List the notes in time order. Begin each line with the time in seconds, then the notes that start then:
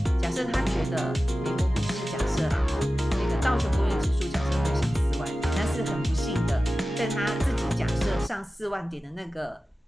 Already playing: F5
0.05 C3 F#3 A#3 C4 F4 F#4 G#4 A#4, kick, maracas
0.23 closed hi-hat
0.36 maracas
0.54 G#1 C4 F4 F#4 A#4, cross-stick, closed hi-hat, maracas
0.67 snare, maracas
0.76 D#5
0.84 C6, maracas
0.97 C4 F4 F#4 G#4, maracas
1.15 A#5, kick, closed hi-hat, maracas
1.28 C4 F4 F#4 A#4, maracas
1.46 C4 F4 F#4 A#4, maracas
1.59 kick, cross-stick, maracas
1.76 G#1, closed hi-hat, maracas
1.83 closed hi-hat
1.89 snare, closed hi-hat, maracas
1.98 closed hi-hat
2.06 closed hi-hat, maracas
2.19 G#1 C4 F4 F#4 A#4, maracas
2.37 D#2, closed hi-hat, maracas
2.51 C#2 C#3 G#3 C#4 D#4 F4 G#4 A#4, kick, maracas
2.68 closed hi-hat
2.81 C#2, maracas
2.98 D#4 F4 G#4 A#4, cross-stick, closed hi-hat, maracas
3.11 A#1, snare, maracas
3.30 maracas
3.42 C#2 D#4 F4 G#4 A#4, maracas
3.60 F5, kick, closed hi-hat, maracas
3.73 D#4 F4 G#4 A#4, kick, maracas
3.90 D#4 F4 G#4 A#4, maracas
4.03 kick, maracas
4.21 closed hi-hat, maracas
4.34 C#2, snare, maracas
4.52 closed hi-hat
4.65 D#4 F4 G#4 A#4, maracas
4.82 A#1, closed hi-hat, maracas
4.95 G#3 C#4 D#4 F4 G#4 A#4, kick, maracas
5.13 closed hi-hat
5.26 maracas
5.42 D#2 C#4 F4 G#4 A#4, cross-stick, closed hi-hat, maracas
5.52 closed hi-hat
5.56 snare, maracas
5.62 closed hi-hat
5.68 G#5
5.74 maracas
5.86 C#4 F4 G#4 A#4, maracas
6.05 kick, closed hi-hat, maracas
6.17 C#4 F4 G#4 A#4, maracas
6.35 A#1 C#4 F4 G#4 A#4, maracas
6.48 kick, cross-stick, maracas
6.66 C#4 F4 G#4 A#4, closed hi-hat, maracas
6.79 snare, maracas
6.97 closed hi-hat, maracas
7.10 maracas
7.27 C#4 F4 G#4 A#4, cross-stick, closed hi-hat, maracas
7.30 cross-stick
7.36 cross-stick
7.40 A#1 C#4 F4 G#4 C5 F5, kick, maracas
7.58 closed hi-hat
7.71 A#1, maracas
7.88 C#4 F4 G#4 C5, cross-stick, closed hi-hat, maracas
8.01 G#1, snare, maracas
8.19 maracas